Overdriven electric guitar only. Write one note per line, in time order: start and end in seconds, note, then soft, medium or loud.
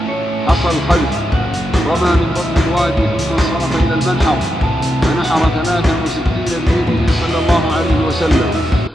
0.05 0.45 E3 medium
0.05 0.46 A3 medium
0.05 0.46 C#4 medium
0.05 0.48 A4 medium
0.46 0.89 C#3 loud
0.46 0.88 E3 medium
0.46 0.68 G#3 loud
0.46 0.69 C#4 loud
0.46 0.67 E4 loud
0.68 0.89 G#3 soft
0.68 0.91 C#4 medium
0.68 0.90 E4 medium
0.89 1.30 E3 medium
0.89 1.12 G#3 medium
0.89 1.10 C#4 medium
0.89 1.09 E4 medium
1.10 1.32 G#3 medium
1.10 1.31 C#4 medium
1.10 1.30 E4 medium
1.31 1.73 F#2 medium
1.31 1.73 C#3 medium
1.31 1.55 F#3 medium
1.31 1.53 A#3 medium
1.31 1.53 C#4 medium
1.31 1.52 F#4 medium
1.53 1.72 F#3 medium
1.53 1.73 A#3 medium
1.53 1.74 C#4 medium
1.53 1.74 F#4 medium
1.74 2.14 F#3 medium
1.74 2.14 A#3 medium
1.74 2.14 C#4 medium
1.74 2.15 F#4 medium
2.16 2.57 C#3 loud
2.16 2.56 E3 loud
2.16 2.37 G#3 medium
2.16 2.36 C#4 medium
2.16 2.36 E4 medium
2.36 2.56 G#3 medium
2.36 2.57 C#4 medium
2.36 2.58 E4 medium
2.57 2.98 E3 medium
2.57 2.79 G#3 medium
2.57 2.77 C#4 medium
2.57 2.77 E4 medium
2.77 2.97 G#3 medium
2.77 2.98 C#4 medium
2.77 3.00 E4 medium
2.98 3.39 C#3 medium
2.98 3.38 E3 medium
2.98 3.20 G#3 medium
2.98 3.19 C#4 loud
2.98 3.18 E4 loud
3.19 3.37 G#3 medium
3.19 3.39 C#4 medium
3.19 3.40 E4 medium
3.38 3.61 E3 medium
3.38 3.58 G#3 medium
3.38 3.59 C#4 medium
3.38 3.58 E4 medium
3.59 3.79 C3 medium
3.59 3.80 E3 medium
3.59 3.79 A3 medium
3.59 3.80 C4 medium
3.59 3.81 E4 medium
3.80 4.21 C3 medium
3.80 4.20 E3 loud
3.80 4.01 A3 loud
3.80 4.00 C4 medium
3.80 4.00 E4 loud
4.00 4.20 A3 medium
4.00 4.21 C4 medium
4.00 4.23 E4 medium
4.21 4.61 E3 medium
4.21 4.43 A3 medium
4.21 4.42 C4 medium
4.21 4.42 E4 medium
4.42 4.61 A3 medium
4.42 4.61 C4 medium
4.42 4.63 E4 medium
4.61 5.03 C3 medium
4.61 5.02 E3 medium
4.61 4.82 A3 loud
4.61 4.82 C4 loud
4.61 4.82 E4 medium
4.82 5.03 A3 medium
4.82 5.04 C4 medium
4.82 5.06 E4 medium
5.03 5.25 E3 medium
5.03 5.23 A3 medium
5.03 5.23 C4 medium
5.03 5.23 E4 medium
5.23 5.42 B2 medium
5.23 5.43 E3 medium
5.23 5.44 B3 medium
5.23 5.44 E4 medium
5.23 5.45 F#4 medium
5.43 5.85 B2 loud
5.43 5.82 E3 loud
5.43 5.66 B3 loud
5.43 5.65 E4 loud
5.43 5.64 F#4 loud
5.65 5.84 B3 medium
5.65 5.85 E4 medium
5.65 5.85 F#4 medium
5.83 6.25 E3 medium
5.83 6.05 B3 medium
5.83 6.04 E4 medium
5.83 6.03 F#4 medium
6.04 6.26 B3 medium
6.04 6.25 E4 medium
6.04 6.26 F#4 medium
6.25 6.67 B2 medium
6.25 6.67 E3 medium
6.25 6.48 B3 loud
6.25 6.47 E4 medium
6.25 6.45 F#4 loud
6.46 6.68 B3 medium
6.46 6.69 E4 medium
6.46 6.70 F#4 medium
6.69 7.08 E3 medium
6.69 7.08 B3 medium
6.69 7.09 E4 medium
6.69 7.09 F#4 medium
7.09 7.28 E2 medium
7.09 7.29 B2 medium
7.09 7.30 E3 loud
7.09 7.30 B3 loud
7.09 7.30 E4 loud
7.09 7.30 F#4 loud
7.29 7.49 E2 medium
7.29 7.49 B2 medium
7.29 7.50 E3 medium
7.29 7.51 B3 medium
7.29 7.50 E4 medium
7.29 7.50 F#4 medium
7.49 7.69 E2 medium
7.49 7.68 B2 medium
7.49 7.69 E3 medium
7.49 7.70 B3 medium
7.49 7.70 E4 medium
7.49 7.71 F#4 medium
7.69 7.89 E2 medium
7.69 7.89 B2 medium
7.69 7.90 E3 medium
7.69 7.90 B3 medium
7.69 7.90 E4 medium
7.69 7.92 F#4 loud
7.90 8.10 E2 medium
7.90 8.10 B2 medium
7.90 8.10 E3 medium
7.90 8.11 B3 medium
7.90 8.11 E4 loud
7.90 8.13 F#4 loud
8.11 8.30 E2 medium
8.11 8.30 B2 loud
8.11 8.31 E3 medium
8.11 8.31 B3 medium
8.11 8.32 E4 medium
8.11 8.33 F#4 medium
8.31 8.50 E2 medium
8.31 8.50 B2 medium
8.31 8.51 E3 medium
8.31 8.51 B3 medium
8.31 8.52 E4 medium
8.31 8.53 F#4 loud
8.51 8.71 E2 medium
8.51 8.72 B2 medium
8.51 8.72 E3 medium
8.51 8.73 B3 medium
8.51 8.72 E4 loud
8.51 8.73 F#4 medium
8.72 8.88 E2 loud
8.72 8.88 B2 medium
8.72 8.88 E3 loud
8.72 8.88 B3 loud
8.72 8.88 E4 loud
8.72 8.88 F#4 loud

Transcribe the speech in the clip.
حصى الخلف رمى من بطن الوادي ثم انصرف إلى المنحر فنحر ثلاثا وستين بيده صلى الله عليه وسلم